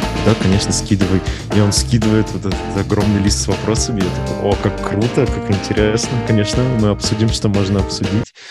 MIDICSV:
0, 0, Header, 1, 8, 480
1, 0, Start_track
1, 0, Tempo, 500835
1, 504, Time_signature, 4, 2, 24, 8
1, 7893, End_track
2, 0, Start_track
2, 0, Title_t, "String section"
2, 0, Program_c, 0, 48
2, 0, Note_on_c, 0, 77, 77
2, 0, Note_on_c, 0, 87, 100
2, 460, Note_off_c, 0, 87, 0
2, 463, Note_off_c, 0, 77, 0
2, 7893, End_track
3, 0, Start_track
3, 0, Title_t, "Grand piano"
3, 0, Program_c, 1, 0
3, 29, Note_on_c, 1, 63, 96
3, 30, Note_on_c, 1, 69, 106
3, 31, Note_on_c, 1, 65, 87
3, 277, Note_off_c, 1, 63, 0
3, 277, Note_off_c, 1, 69, 0
3, 278, Note_off_c, 1, 65, 0
3, 498, Note_on_c, 1, 63, 83
3, 500, Note_on_c, 1, 65, 75
3, 503, Note_on_c, 1, 69, 93
3, 751, Note_off_c, 1, 63, 0
3, 752, Note_off_c, 1, 65, 0
3, 753, Note_off_c, 1, 69, 0
3, 968, Note_on_c, 1, 63, 84
3, 974, Note_on_c, 1, 65, 79
3, 978, Note_on_c, 1, 67, 98
3, 1225, Note_off_c, 1, 63, 0
3, 1228, Note_off_c, 1, 65, 0
3, 1230, Note_off_c, 1, 67, 0
3, 1440, Note_on_c, 1, 65, 77
3, 1443, Note_on_c, 1, 63, 83
3, 1444, Note_on_c, 1, 69, 88
3, 1700, Note_off_c, 1, 65, 0
3, 1702, Note_off_c, 1, 63, 0
3, 1702, Note_off_c, 1, 69, 0
3, 1932, Note_on_c, 1, 63, 87
3, 1936, Note_on_c, 1, 65, 77
3, 1936, Note_on_c, 1, 69, 93
3, 2186, Note_off_c, 1, 63, 0
3, 2188, Note_off_c, 1, 65, 0
3, 2188, Note_off_c, 1, 69, 0
3, 2407, Note_on_c, 1, 65, 78
3, 2409, Note_on_c, 1, 69, 91
3, 2410, Note_on_c, 1, 63, 81
3, 2663, Note_off_c, 1, 65, 0
3, 2664, Note_off_c, 1, 63, 0
3, 2664, Note_off_c, 1, 69, 0
3, 2883, Note_on_c, 1, 63, 84
3, 2886, Note_on_c, 1, 65, 78
3, 2891, Note_on_c, 1, 69, 86
3, 3141, Note_off_c, 1, 63, 0
3, 3142, Note_off_c, 1, 65, 0
3, 3145, Note_off_c, 1, 69, 0
3, 3366, Note_on_c, 1, 65, 68
3, 3371, Note_on_c, 1, 63, 87
3, 3374, Note_on_c, 1, 69, 90
3, 3612, Note_off_c, 1, 65, 0
3, 3612, Note_on_c, 1, 77, 65
3, 3615, Note_off_c, 1, 63, 0
3, 3616, Note_off_c, 1, 69, 0
3, 3616, Note_on_c, 1, 67, 66
3, 3838, Note_off_c, 1, 77, 0
3, 3845, Note_off_c, 1, 67, 0
3, 3858, Note_on_c, 1, 69, 63
3, 3859, Note_on_c, 1, 81, 70
3, 3862, Note_on_c, 1, 60, 62
3, 4086, Note_off_c, 1, 69, 0
3, 4088, Note_off_c, 1, 60, 0
3, 4092, Note_on_c, 1, 72, 63
3, 4102, Note_on_c, 1, 63, 50
3, 4305, Note_off_c, 1, 81, 0
3, 4333, Note_on_c, 1, 62, 80
3, 4336, Note_on_c, 1, 43, 55
3, 4337, Note_on_c, 1, 70, 86
3, 4339, Note_on_c, 1, 67, 73
3, 4552, Note_off_c, 1, 72, 0
3, 4557, Note_off_c, 1, 63, 0
3, 4587, Note_off_c, 1, 62, 0
3, 4589, Note_off_c, 1, 70, 0
3, 4590, Note_off_c, 1, 67, 0
3, 4815, Note_on_c, 1, 62, 62
3, 4817, Note_on_c, 1, 67, 60
3, 4819, Note_on_c, 1, 72, 67
3, 5020, Note_off_c, 1, 43, 0
3, 5068, Note_off_c, 1, 62, 0
3, 5069, Note_off_c, 1, 67, 0
3, 5070, Note_off_c, 1, 72, 0
3, 5301, Note_on_c, 1, 62, 64
3, 5304, Note_on_c, 1, 67, 62
3, 5308, Note_on_c, 1, 70, 64
3, 5426, Note_off_c, 1, 62, 0
3, 5428, Note_off_c, 1, 67, 0
3, 5430, Note_off_c, 1, 70, 0
3, 5529, Note_on_c, 1, 62, 64
3, 5531, Note_on_c, 1, 69, 67
3, 5533, Note_on_c, 1, 67, 57
3, 5661, Note_off_c, 1, 62, 0
3, 5661, Note_off_c, 1, 69, 0
3, 5663, Note_off_c, 1, 67, 0
3, 5782, Note_on_c, 1, 62, 61
3, 5782, Note_on_c, 1, 67, 61
3, 5783, Note_on_c, 1, 69, 77
3, 6033, Note_off_c, 1, 67, 0
3, 6034, Note_off_c, 1, 62, 0
3, 6034, Note_off_c, 1, 69, 0
3, 6258, Note_on_c, 1, 63, 76
3, 6260, Note_on_c, 1, 70, 84
3, 6262, Note_on_c, 1, 43, 53
3, 6262, Note_on_c, 1, 67, 73
3, 6512, Note_off_c, 1, 63, 0
3, 6513, Note_off_c, 1, 70, 0
3, 6514, Note_off_c, 1, 67, 0
3, 6747, Note_on_c, 1, 67, 63
3, 6747, Note_on_c, 1, 69, 80
3, 6749, Note_on_c, 1, 63, 74
3, 6947, Note_off_c, 1, 43, 0
3, 6997, Note_off_c, 1, 67, 0
3, 6998, Note_off_c, 1, 69, 0
3, 6999, Note_off_c, 1, 63, 0
3, 7224, Note_on_c, 1, 63, 72
3, 7229, Note_on_c, 1, 67, 70
3, 7232, Note_on_c, 1, 70, 79
3, 7352, Note_off_c, 1, 63, 0
3, 7354, Note_off_c, 1, 67, 0
3, 7356, Note_off_c, 1, 70, 0
3, 7456, Note_on_c, 1, 63, 76
3, 7456, Note_on_c, 1, 67, 66
3, 7462, Note_on_c, 1, 69, 84
3, 7588, Note_off_c, 1, 63, 0
3, 7588, Note_off_c, 1, 67, 0
3, 7591, Note_off_c, 1, 69, 0
3, 7710, Note_on_c, 1, 63, 64
3, 7711, Note_on_c, 1, 70, 80
3, 7716, Note_on_c, 1, 67, 57
3, 7893, Note_off_c, 1, 63, 0
3, 7893, Note_off_c, 1, 67, 0
3, 7893, Note_off_c, 1, 70, 0
3, 7893, End_track
4, 0, Start_track
4, 0, Title_t, "Clean electric guitar"
4, 0, Program_c, 2, 27
4, 0, Note_on_c, 2, 60, 67
4, 0, Note_on_c, 2, 63, 85
4, 133, Note_off_c, 2, 63, 0
4, 136, Note_off_c, 2, 60, 0
4, 150, Note_on_c, 2, 65, 78
4, 157, Note_on_c, 2, 62, 59
4, 489, Note_off_c, 2, 65, 0
4, 492, Note_off_c, 2, 62, 0
4, 7893, End_track
5, 0, Start_track
5, 0, Title_t, "Alto saxophone"
5, 0, Program_c, 3, 65
5, 3880, Note_on_c, 3, 55, 72
5, 4317, Note_off_c, 3, 55, 0
5, 4332, Note_on_c, 3, 55, 76
5, 4559, Note_off_c, 3, 55, 0
5, 4569, Note_on_c, 3, 55, 71
5, 4798, Note_on_c, 3, 58, 76
5, 4812, Note_off_c, 3, 55, 0
5, 5031, Note_off_c, 3, 58, 0
5, 5036, Note_on_c, 3, 58, 81
5, 5275, Note_on_c, 3, 60, 77
5, 5290, Note_off_c, 3, 58, 0
5, 5516, Note_off_c, 3, 60, 0
5, 5522, Note_on_c, 3, 58, 80
5, 5755, Note_off_c, 3, 58, 0
5, 5774, Note_on_c, 3, 58, 88
5, 6015, Note_on_c, 3, 63, 91
5, 6029, Note_off_c, 3, 58, 0
5, 6500, Note_off_c, 3, 63, 0
5, 7719, Note_on_c, 3, 53, 73
5, 7893, Note_off_c, 3, 53, 0
5, 7893, End_track
6, 0, Start_track
6, 0, Title_t, "Baritone saxophone"
6, 0, Program_c, 4, 67
6, 501, Note_on_c, 4, 41, 77
6, 694, Note_off_c, 4, 41, 0
6, 1448, Note_on_c, 4, 45, 78
6, 1645, Note_off_c, 4, 45, 0
6, 2409, Note_on_c, 4, 41, 75
6, 2604, Note_off_c, 4, 41, 0
6, 7893, End_track
7, 0, Start_track
7, 0, Title_t, "Upright bass"
7, 0, Program_c, 5, 32
7, 28, Note_on_c, 5, 33, 98
7, 214, Note_off_c, 5, 33, 0
7, 269, Note_on_c, 5, 30, 79
7, 454, Note_off_c, 5, 30, 0
7, 504, Note_on_c, 5, 29, 107
7, 785, Note_off_c, 5, 29, 0
7, 863, Note_on_c, 5, 31, 79
7, 1144, Note_off_c, 5, 31, 0
7, 1219, Note_on_c, 5, 33, 76
7, 1595, Note_off_c, 5, 33, 0
7, 1696, Note_on_c, 5, 36, 90
7, 1885, Note_off_c, 5, 36, 0
7, 1936, Note_on_c, 5, 31, 96
7, 2125, Note_off_c, 5, 31, 0
7, 2169, Note_on_c, 5, 33, 82
7, 2360, Note_off_c, 5, 33, 0
7, 2408, Note_on_c, 5, 29, 100
7, 2600, Note_off_c, 5, 29, 0
7, 2656, Note_on_c, 5, 36, 70
7, 2844, Note_off_c, 5, 36, 0
7, 2896, Note_on_c, 5, 41, 96
7, 3085, Note_off_c, 5, 41, 0
7, 3138, Note_on_c, 5, 36, 85
7, 3326, Note_off_c, 5, 36, 0
7, 3372, Note_on_c, 5, 36, 83
7, 3656, Note_off_c, 5, 36, 0
7, 3740, Note_on_c, 5, 33, 80
7, 3833, Note_off_c, 5, 33, 0
7, 3855, Note_on_c, 5, 36, 89
7, 4044, Note_off_c, 5, 36, 0
7, 4095, Note_on_c, 5, 32, 84
7, 4284, Note_off_c, 5, 32, 0
7, 4330, Note_on_c, 5, 31, 83
7, 4615, Note_off_c, 5, 31, 0
7, 4698, Note_on_c, 5, 33, 74
7, 4981, Note_off_c, 5, 33, 0
7, 5053, Note_on_c, 5, 34, 71
7, 5433, Note_off_c, 5, 34, 0
7, 5537, Note_on_c, 5, 36, 77
7, 5727, Note_off_c, 5, 36, 0
7, 5789, Note_on_c, 5, 33, 85
7, 5975, Note_off_c, 5, 33, 0
7, 6034, Note_on_c, 5, 32, 70
7, 6218, Note_off_c, 5, 32, 0
7, 6260, Note_on_c, 5, 31, 84
7, 6450, Note_off_c, 5, 31, 0
7, 6507, Note_on_c, 5, 34, 70
7, 6695, Note_off_c, 5, 34, 0
7, 6750, Note_on_c, 5, 43, 82
7, 6937, Note_off_c, 5, 43, 0
7, 6990, Note_on_c, 5, 34, 75
7, 7177, Note_off_c, 5, 34, 0
7, 7229, Note_on_c, 5, 34, 84
7, 7511, Note_off_c, 5, 34, 0
7, 7585, Note_on_c, 5, 31, 82
7, 7681, Note_off_c, 5, 31, 0
7, 7702, Note_on_c, 5, 31, 84
7, 7893, Note_off_c, 5, 31, 0
7, 7893, End_track
8, 0, Start_track
8, 0, Title_t, "Drums"
8, 22, Note_on_c, 9, 38, 82
8, 25, Note_on_c, 9, 39, 90
8, 25, Note_on_c, 9, 54, 94
8, 117, Note_off_c, 9, 38, 0
8, 121, Note_off_c, 9, 39, 0
8, 121, Note_off_c, 9, 54, 0
8, 143, Note_on_c, 9, 62, 29
8, 143, Note_on_c, 9, 63, 47
8, 144, Note_on_c, 9, 38, 76
8, 239, Note_off_c, 9, 38, 0
8, 239, Note_off_c, 9, 62, 0
8, 239, Note_off_c, 9, 63, 0
8, 261, Note_on_c, 9, 63, 65
8, 266, Note_on_c, 9, 38, 102
8, 266, Note_on_c, 9, 54, 57
8, 357, Note_off_c, 9, 63, 0
8, 361, Note_off_c, 9, 38, 0
8, 362, Note_off_c, 9, 54, 0
8, 390, Note_on_c, 9, 38, 93
8, 486, Note_off_c, 9, 38, 0
8, 498, Note_on_c, 9, 64, 74
8, 499, Note_on_c, 9, 42, 80
8, 501, Note_on_c, 9, 36, 117
8, 502, Note_on_c, 9, 38, 108
8, 505, Note_on_c, 9, 54, 33
8, 594, Note_off_c, 9, 42, 0
8, 594, Note_off_c, 9, 64, 0
8, 597, Note_off_c, 9, 36, 0
8, 598, Note_off_c, 9, 38, 0
8, 601, Note_off_c, 9, 54, 0
8, 618, Note_on_c, 9, 62, 27
8, 714, Note_off_c, 9, 62, 0
8, 734, Note_on_c, 9, 54, 42
8, 737, Note_on_c, 9, 63, 61
8, 748, Note_on_c, 9, 42, 61
8, 829, Note_off_c, 9, 54, 0
8, 833, Note_off_c, 9, 63, 0
8, 843, Note_off_c, 9, 42, 0
8, 860, Note_on_c, 9, 42, 57
8, 956, Note_off_c, 9, 42, 0
8, 966, Note_on_c, 9, 42, 80
8, 970, Note_on_c, 9, 38, 106
8, 974, Note_on_c, 9, 39, 86
8, 974, Note_on_c, 9, 54, 89
8, 1062, Note_off_c, 9, 42, 0
8, 1066, Note_off_c, 9, 38, 0
8, 1070, Note_off_c, 9, 39, 0
8, 1070, Note_off_c, 9, 54, 0
8, 1102, Note_on_c, 9, 62, 28
8, 1102, Note_on_c, 9, 63, 62
8, 1198, Note_off_c, 9, 62, 0
8, 1198, Note_off_c, 9, 63, 0
8, 1206, Note_on_c, 9, 42, 60
8, 1217, Note_on_c, 9, 36, 78
8, 1302, Note_off_c, 9, 42, 0
8, 1312, Note_off_c, 9, 36, 0
8, 1334, Note_on_c, 9, 42, 45
8, 1335, Note_on_c, 9, 63, 64
8, 1335, Note_on_c, 9, 64, 62
8, 1430, Note_off_c, 9, 42, 0
8, 1431, Note_off_c, 9, 63, 0
8, 1431, Note_off_c, 9, 64, 0
8, 1452, Note_on_c, 9, 54, 52
8, 1456, Note_on_c, 9, 42, 94
8, 1458, Note_on_c, 9, 38, 102
8, 1460, Note_on_c, 9, 62, 28
8, 1548, Note_off_c, 9, 54, 0
8, 1552, Note_off_c, 9, 42, 0
8, 1554, Note_off_c, 9, 38, 0
8, 1555, Note_off_c, 9, 62, 0
8, 1576, Note_on_c, 9, 62, 33
8, 1672, Note_off_c, 9, 62, 0
8, 1691, Note_on_c, 9, 42, 60
8, 1695, Note_on_c, 9, 36, 88
8, 1701, Note_on_c, 9, 54, 46
8, 1787, Note_off_c, 9, 42, 0
8, 1791, Note_off_c, 9, 36, 0
8, 1797, Note_off_c, 9, 54, 0
8, 1822, Note_on_c, 9, 63, 68
8, 1918, Note_off_c, 9, 63, 0
8, 1932, Note_on_c, 9, 42, 61
8, 1938, Note_on_c, 9, 38, 94
8, 1942, Note_on_c, 9, 39, 78
8, 1942, Note_on_c, 9, 54, 80
8, 2028, Note_off_c, 9, 42, 0
8, 2034, Note_off_c, 9, 38, 0
8, 2038, Note_off_c, 9, 39, 0
8, 2038, Note_off_c, 9, 54, 0
8, 2049, Note_on_c, 9, 62, 30
8, 2049, Note_on_c, 9, 63, 44
8, 2145, Note_off_c, 9, 62, 0
8, 2145, Note_off_c, 9, 63, 0
8, 2171, Note_on_c, 9, 54, 58
8, 2175, Note_on_c, 9, 63, 64
8, 2176, Note_on_c, 9, 42, 67
8, 2267, Note_off_c, 9, 54, 0
8, 2271, Note_off_c, 9, 63, 0
8, 2272, Note_off_c, 9, 42, 0
8, 2409, Note_on_c, 9, 54, 34
8, 2411, Note_on_c, 9, 36, 122
8, 2412, Note_on_c, 9, 42, 88
8, 2414, Note_on_c, 9, 62, 33
8, 2414, Note_on_c, 9, 64, 73
8, 2416, Note_on_c, 9, 38, 108
8, 2505, Note_off_c, 9, 54, 0
8, 2507, Note_off_c, 9, 36, 0
8, 2508, Note_off_c, 9, 42, 0
8, 2510, Note_off_c, 9, 62, 0
8, 2510, Note_off_c, 9, 64, 0
8, 2512, Note_off_c, 9, 38, 0
8, 2639, Note_on_c, 9, 54, 42
8, 2650, Note_on_c, 9, 63, 53
8, 2661, Note_on_c, 9, 42, 62
8, 2735, Note_off_c, 9, 54, 0
8, 2746, Note_off_c, 9, 63, 0
8, 2756, Note_off_c, 9, 42, 0
8, 2775, Note_on_c, 9, 42, 52
8, 2871, Note_off_c, 9, 42, 0
8, 2885, Note_on_c, 9, 39, 92
8, 2885, Note_on_c, 9, 54, 95
8, 2891, Note_on_c, 9, 42, 74
8, 2896, Note_on_c, 9, 38, 106
8, 2981, Note_off_c, 9, 39, 0
8, 2981, Note_off_c, 9, 54, 0
8, 2987, Note_off_c, 9, 42, 0
8, 2991, Note_off_c, 9, 38, 0
8, 3013, Note_on_c, 9, 63, 64
8, 3108, Note_off_c, 9, 63, 0
8, 3133, Note_on_c, 9, 54, 35
8, 3134, Note_on_c, 9, 42, 59
8, 3137, Note_on_c, 9, 36, 86
8, 3229, Note_off_c, 9, 54, 0
8, 3230, Note_off_c, 9, 42, 0
8, 3232, Note_off_c, 9, 36, 0
8, 3255, Note_on_c, 9, 42, 44
8, 3256, Note_on_c, 9, 63, 63
8, 3256, Note_on_c, 9, 64, 60
8, 3351, Note_off_c, 9, 42, 0
8, 3352, Note_off_c, 9, 63, 0
8, 3352, Note_off_c, 9, 64, 0
8, 3358, Note_on_c, 9, 54, 54
8, 3372, Note_on_c, 9, 42, 97
8, 3374, Note_on_c, 9, 38, 104
8, 3454, Note_off_c, 9, 54, 0
8, 3468, Note_off_c, 9, 42, 0
8, 3470, Note_off_c, 9, 38, 0
8, 3601, Note_on_c, 9, 42, 55
8, 3610, Note_on_c, 9, 36, 84
8, 3610, Note_on_c, 9, 54, 44
8, 3697, Note_off_c, 9, 42, 0
8, 3705, Note_off_c, 9, 54, 0
8, 3706, Note_off_c, 9, 36, 0
8, 3737, Note_on_c, 9, 63, 68
8, 3832, Note_off_c, 9, 63, 0
8, 3837, Note_on_c, 9, 42, 64
8, 3843, Note_on_c, 9, 38, 96
8, 3844, Note_on_c, 9, 39, 84
8, 3844, Note_on_c, 9, 54, 84
8, 3859, Note_on_c, 9, 62, 28
8, 3933, Note_off_c, 9, 42, 0
8, 3939, Note_off_c, 9, 38, 0
8, 3940, Note_off_c, 9, 39, 0
8, 3940, Note_off_c, 9, 54, 0
8, 3955, Note_off_c, 9, 62, 0
8, 3984, Note_on_c, 9, 62, 28
8, 3984, Note_on_c, 9, 63, 45
8, 4079, Note_off_c, 9, 62, 0
8, 4079, Note_off_c, 9, 63, 0
8, 4086, Note_on_c, 9, 42, 65
8, 4089, Note_on_c, 9, 54, 55
8, 4101, Note_on_c, 9, 63, 61
8, 4182, Note_off_c, 9, 42, 0
8, 4185, Note_off_c, 9, 54, 0
8, 4197, Note_off_c, 9, 63, 0
8, 4326, Note_on_c, 9, 42, 73
8, 4330, Note_on_c, 9, 38, 95
8, 4332, Note_on_c, 9, 36, 107
8, 4422, Note_off_c, 9, 42, 0
8, 4426, Note_off_c, 9, 38, 0
8, 4428, Note_off_c, 9, 36, 0
8, 4577, Note_on_c, 9, 42, 54
8, 4673, Note_off_c, 9, 42, 0
8, 4807, Note_on_c, 9, 42, 74
8, 4811, Note_on_c, 9, 38, 84
8, 4903, Note_off_c, 9, 42, 0
8, 4907, Note_off_c, 9, 38, 0
8, 5042, Note_on_c, 9, 42, 55
8, 5056, Note_on_c, 9, 36, 76
8, 5138, Note_off_c, 9, 42, 0
8, 5152, Note_off_c, 9, 36, 0
8, 5293, Note_on_c, 9, 42, 82
8, 5295, Note_on_c, 9, 38, 98
8, 5388, Note_off_c, 9, 42, 0
8, 5391, Note_off_c, 9, 38, 0
8, 5528, Note_on_c, 9, 42, 57
8, 5538, Note_on_c, 9, 36, 68
8, 5623, Note_off_c, 9, 42, 0
8, 5633, Note_off_c, 9, 36, 0
8, 5776, Note_on_c, 9, 42, 56
8, 5782, Note_on_c, 9, 38, 89
8, 5872, Note_off_c, 9, 42, 0
8, 5878, Note_off_c, 9, 38, 0
8, 6012, Note_on_c, 9, 42, 70
8, 6108, Note_off_c, 9, 42, 0
8, 6255, Note_on_c, 9, 42, 72
8, 6259, Note_on_c, 9, 38, 106
8, 6261, Note_on_c, 9, 36, 95
8, 6351, Note_off_c, 9, 42, 0
8, 6354, Note_off_c, 9, 38, 0
8, 6356, Note_off_c, 9, 36, 0
8, 6505, Note_on_c, 9, 42, 56
8, 6601, Note_off_c, 9, 42, 0
8, 6741, Note_on_c, 9, 42, 69
8, 6746, Note_on_c, 9, 38, 95
8, 6837, Note_off_c, 9, 42, 0
8, 6841, Note_off_c, 9, 38, 0
8, 6977, Note_on_c, 9, 42, 58
8, 6988, Note_on_c, 9, 36, 76
8, 7073, Note_off_c, 9, 42, 0
8, 7084, Note_off_c, 9, 36, 0
8, 7228, Note_on_c, 9, 42, 87
8, 7230, Note_on_c, 9, 38, 107
8, 7324, Note_off_c, 9, 42, 0
8, 7326, Note_off_c, 9, 38, 0
8, 7461, Note_on_c, 9, 42, 53
8, 7468, Note_on_c, 9, 36, 76
8, 7557, Note_off_c, 9, 42, 0
8, 7564, Note_off_c, 9, 36, 0
8, 7700, Note_on_c, 9, 42, 58
8, 7706, Note_on_c, 9, 38, 86
8, 7796, Note_off_c, 9, 42, 0
8, 7802, Note_off_c, 9, 38, 0
8, 7893, End_track
0, 0, End_of_file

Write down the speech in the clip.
такой, да, конечно, скидывай. И он скидывает вот этот огромный лист с вопросами, я такой, о, как круто, как интересно, конечно, мы обсудим, что можно обсудить.